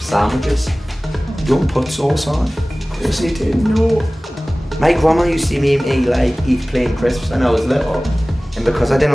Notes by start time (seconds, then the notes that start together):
0.09 D#3, snare, closed hi-hat, shekere
0.19 D#1, kick, cross-stick, snare, closed hi-hat, shekere
0.32 cross-stick, closed hi-hat, shekere
0.43 A#1 D#4, closed hi-hat, shekere
0.56 closed hi-hat, shekere
0.66 D#1, kick, closed hi-hat, shekere
0.80 shekere
0.91 closed hi-hat, shekere
1.03 D#3, cross-stick, snare, closed hi-hat, shekere
1.14 F#1, kick, cross-stick, snare, closed hi-hat, shekere
1.27 closed hi-hat, mid tom, shekere
1.38 D#1 D#3, closed hi-hat, shekere
1.51 cross-stick, closed hi-hat, shekere
1.62 G#1, kick, closed hi-hat, shekere
1.75 closed hi-hat, claves, shekere
1.86 D#3, closed hi-hat, claves, shekere
1.98 closed hi-hat, shekere
2.10 kick, cross-stick, snare, closed hi-hat, shekere
2.23 D#3, closed hi-hat, shekere
2.33 A#1, closed hi-hat, shekere
2.46 snare, closed hi-hat, shekere
2.57 D#1, kick, cross-stick, closed hi-hat, shekere
2.70 D#3, closed hi-hat, claves, shekere
2.81 closed hi-hat, shekere
2.94 snare, closed hi-hat, claves, shekere
3.05 F#1 D#3, kick, cross-stick, snare, closed hi-hat, shekere
3.18 cross-stick, closed hi-hat, mid tom, shekere
3.28 D#1, closed hi-hat, claves, shekere
3.42 kick, closed hi-hat, shekere
3.52 D#3, kick, closed hi-hat, mid tom, shekere
3.66 cross-stick, closed hi-hat, shekere
3.76 D#2, closed hi-hat, claves, shekere
3.89 D#3, snare, closed hi-hat, shekere
4.00 kick, cross-stick, snare, closed hi-hat, shekere
4.13 closed hi-hat, shekere
4.24 cross-stick, closed hi-hat, zap, shekere
4.37 D#3, closed hi-hat, shekere
4.47 D#1, kick, closed hi-hat, shekere
4.61 shekere
4.71 D#3, cross-stick, closed hi-hat, shekere
4.85 snare, closed hi-hat, shekere
4.95 F#1, kick, cross-stick, snare, closed hi-hat, shekere
5.08 closed hi-hat, mid tom, shekere
5.19 D#1 D#3, closed hi-hat, shekere
5.32 cross-stick, closed hi-hat, shekere
5.43 G#1, kick, closed hi-hat, shekere
5.55 D#3, closed hi-hat, claves, shekere
5.66 closed hi-hat, claves, shekere
5.80 cross-stick, closed hi-hat, shekere
5.90 kick, cross-stick, snare, closed hi-hat, shekere
6.04 D#3, closed hi-hat, shekere
6.14 A#1, snare, closed hi-hat, shekere
6.20 snare, closed hi-hat
6.28 snare, closed hi-hat, shekere
6.33 snare, closed hi-hat
6.38 D#1 D#3, kick, cross-stick, closed hi-hat, shekere
6.51 snare, closed hi-hat, claves, shekere
6.62 closed hi-hat, shekere
6.75 closed hi-hat, claves, shekere
6.85 F#1 D#3, kick, cross-stick, snare, closed hi-hat, shekere
6.99 closed hi-hat, mid tom, shekere
7.10 D#1, closed hi-hat, claves, shekere
7.23 D#3, kick, closed hi-hat, shekere
7.33 kick, closed hi-hat, mid tom, swell, shekere
7.47 C#2, cross-stick, closed hi-hat, shekere
7.57 closed hi-hat, claves, shekere
7.70 D#3, snare, closed hi-hat, shekere
7.81 D#1, cross-stick, snare, closed hi-hat, shekere
7.94 cross-stick, closed hi-hat, shekere
8.04 A#1 D#3, closed hi-hat, mid tom, shekere
8.18 closed hi-hat, shekere
8.29 D#1, kick, closed hi-hat, shekere
8.42 shekere
8.52 closed hi-hat, open hi-hat, shekere
8.66 D#3, cross-stick, snare, closed hi-hat, shekere
8.76 F#1, kick, cross-stick, snare, closed hi-hat, shekere
8.89 closed hi-hat, mid tom, shekere
9.00 D#1 D#3, closed hi-hat, open hi-hat, shekere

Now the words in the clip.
sandwiches. Don't put sauce on. Of course you do. No. My grandma used to make me like eat plain crisps when I was little. And because I didn't